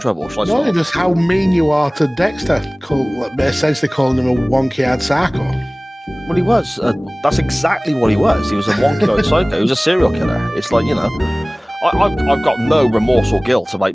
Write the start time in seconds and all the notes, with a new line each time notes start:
0.21 G1 G2 D#3 G3 C4 G4 D5
0.46 D2 D3 F3 G#3 F4
0.94 G#1 G#2 D3 F3 G#3 F4 C6
1.19 A#5
1.25 B1
1.31 C2
1.37 C#2
1.44 D2 D3 F3 A#3 F4
1.92 G#5
2.16 D2 D3 F3 A#3 F4 G#5
2.40 G1 G2 D3 G3 B3 G4 G5
2.64 G5
2.89 D2 D3 G3 B3 G4 G5
3.38 F2 D3 F3 G#3 F4 F5
3.87 D#5
4.11 F2 D3 F3 G#3 F4
4.35 G1 G2 D3 G3 B3 G4 D5
4.61 D#5
4.84 D2 D3 G3 B3 G4 F5
5.15 A1
5.21 A#1 D#5
5.27 B1
5.33 C2 C3 D#3 G3 C4 G4 G5
6.06 G1 G2 D#3 G3 C4 G4
6.32 C2 C3 D#3 G3 C4 G4
6.81 G1 G2 D#3 G3 C4 G4 G#5
7.08 G5
7.31 C2 C3 D#3 G3 C4 G4
7.81 D#5
8.05 G1 G2 D#3 G3 C4 G4
8.29 D2 D3 F3 G#3 D4 G#4 D5
8.77 G#1 G#2 F3 G#3 D4 G#4 F5
9.03 D5
9.08 F1
9.14 F#1
9.20 G1
9.26 G#1 G#2 D#3 G#3 C4 G#4 F5
9.51 D#5
9.76 D#5
9.98 D#1 D#2 D#3 G#3 C4 G#4
10.22 A#1 A#2 D3 F3 A#3 F4 D5
10.70 F1 F2 D3 F3 A#3 F4 C6
11.01 C2
11.08 C#2
11.13 D2
11.19 D#2 D#3 G3 A#3 G4 A#5
11.44 G#5
11.69 G5
11.92 A#1 A#2 D#3 G3 A#3 G4
12.17 D2 D3 F#3 A3 F#4 F#5
12.65 A1 A2 D3 F#3 A3 F#4 A5
12.92 E1 E2 F#5
13.02 F1 F2
13.09 F#1 F#2
13.14 G1 G2 D#3 G3 C4 G4 G#5
13.42 G5
13.66 G5